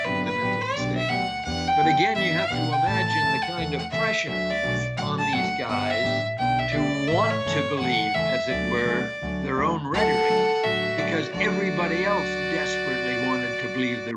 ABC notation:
X:1
M:4/4
L:1/16
Q:"Swing" 1/4=170
K:D
V:1 name="Fiddle"
B2 B4 d4 e2 f4 | f2 g4 z2 e2 f4 g2 | a2 a4 f4 f2 e4 | e2 d4 z2 f2 a2 f4 |
f2 e4 z2 g2 e2 d4 | e2 c6 f4 e4 | d12 z4 | f8 e4 d3 z |
d16- | d16 |]
V:2 name="Fiddle"
z16 | z16 | z16 | z16 |
z16 | z16 | z16 | A8 F4 F3 z |
F16- | F16 |]
V:3 name="Hollow-body jazz guitar"
[D,F,B,DG]2 z2 [D,F,B,DG] z3 [D,F,B,DG]2 z2 [D,F,B,DG] z3 | [E,B,DG]2 z2 [E,B,DG] z3 [E,B,DG]2 z2 [E,B,DG] z3 | [C,E,A,CA]2 z2 [C,E,A,CA] z3 [C,E,A,CA]2 z2 [C,E,A,CA] z3 | [D,F,A,CF]2 z2 [D,F,A,CF] z3 [D,F,A,CF]2 z2 [D,F,A,CF] z3 |
[D,G,B,DG]2 z2 [D,G,B,DG] z3 [D,G,B,DG]2 z2 [D,G,B,DG] z3 | [C,E,A,CA]2 z2 [C,E,A,CA] z3 [C,E,A,CA]2 z2 [C,E,A,CA] z3 | [D,F,A,CF]2 z2 [D,F,A,CF] z3 [D,F,A,CF]2 z2 [D,F,A,CF] z3 | [D,F,A,CF]2 z2 [D,F,A,CF] z3 [D,F,A,CF]2 z2 [D,F,A,CF] z3 |
[D,F,A,F]16- | [D,F,A,F]16 |]
V:4 name="Upright bass" clef=bass
G,,,4 A,,,4 B,,,4 D,,4 | E,,4 F,,4 G,,4 B,,4 | A,,4 F,,4 E,,4 C,,4 | D,,4 B,,,4 A,,,4 F,,,4 |
G,,,4 A,,,4 B,,,4 D,,4 | A,,4 z4 F,,4 E,,4 | D,,4 C,,4 D,,4 E,,4 | D,,8 A,,,8 |
D,,16- | D,,16 |]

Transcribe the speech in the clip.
fundamental mistake. But again, you have to imagine the kind of pressure on these guys to want to believe, as it were, their own rhetoric, because everybody else desperately wanted to believe the